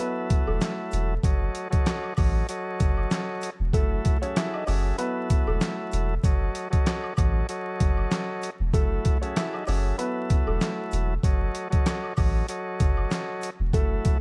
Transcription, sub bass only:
0.47 E1
0.93 E1
1.24 F#1
2.18 A1
2.81 F#1
3.60 E1
3.74 F#1
4.68 F#1
5.47 E1
5.93 E1
6.24 F#1
7.18 A1
7.81 F#1
8.60 E1
8.74 F#1
9.68 F#1
10.47 E1
10.93 E1
11.24 F#1
12.18 A1
12.81 F#1
13.60 E1
13.74 F#1

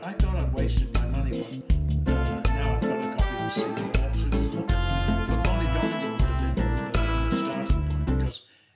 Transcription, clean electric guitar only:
2.07 A3 C4 F4 A4
2.27 A3 C4 F4 A4
2.82 A3 C4 F4 A4
3.02 A3 C4 F4 A4
3.57 G3 C#4 E4 A4
3.78 G3 C#4 E4 A4
4.33 G3 C#4 E4 A4
4.53 G3 C#4 E4 A4
5.08 A3 C4 E4 A4
5.27 A3 C4 E4 A4
5.82 A3 C4 E4 A4
6.02 A3 C4 E4 A4
6.57 G3 C4 E4 A#4
6.77 G3 C4 E4 A#4
7.32 G3 C4 E4 A#4
7.52 G3 C4 E4 A#4
8.07 F3 C4 D4 A4

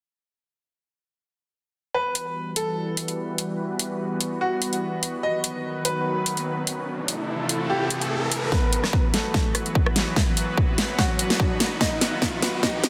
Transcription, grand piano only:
1.94 B4
2.56 A4
4.41 F#4
5.23 D#5
5.85 B4
7.70 G4
8.52 B3 B4
9.14 A3 A4
10.99 F#3 F#4
11.81 D#4 D#5
12.42 B3 B4
12.63 D#4 D#5

